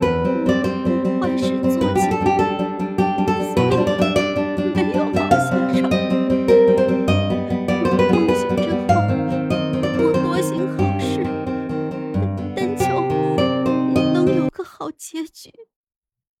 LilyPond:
\new Staff \with { instrumentName = "Nylon-string guitar" } { \time 3/4 \key g \mixolydian \tempo 4 = 101 << { b'8. d''16 c''4. r8 | b'16 g'16 a'16 g'16 a'4 g'8 a'8 | b'16 c''16 d''16 e''16 d''4.~ d''16 e''16 | \key c \minor f''4 ees''4 bes'8 c''8 |
ees''4 d''16 c''16 b'16 aes'16 b'8 d''8 | f''4 ees''8 d''16 bes'16 c''4 | g'2~ g'8 r8 | g'4 d''8 c''8 ees''4 | } \\ { \tuplet 3/2 { e,8 <g c'>8 <g c'>8 <g c'>8 <g c'>8 <g c'>8 <g c'>8 <g c'>8 <g c'>8 } | \tuplet 3/2 { g,8 <g d'>8 <g d'>8 <g d'>8 <g d'>8 <g d'>8 <g d'>8 <g d'>8 <g d'>8 } | \tuplet 3/2 { b,8 <g d'>8 <g d'>8 <g d'>8 <g d'>8 <g d'>8 <g d'>8 <g d'>8 <g d'>8 } | \tuplet 3/2 { c8 <g c'>8 <g c'>8 <g c'>8 <g c'>8 <g c'>8 <g c'>8 <g c'>8 <g c'>8 } |
\tuplet 3/2 { g,8 <g b>8 <g b>8 <g b>8 <g b>8 <g b>8 <g b>8 <g b>8 <g b>8 } | \tuplet 3/2 { aes,8 <ees c'>8 <ees c'>8 <ees c'>8 <ees c'>8 <ees c'>8 <ees c'>8 <ees c'>8 <ees c'>8 } | \tuplet 3/2 { g,8 <ees c'>8 <ees c'>8 <ees c'>8 <ees c'>8 <ees c'>8 g,8 <d b>8 <d b>8 } | c8 ees8 c'8 ees'8 ees8 c'8 | } >> }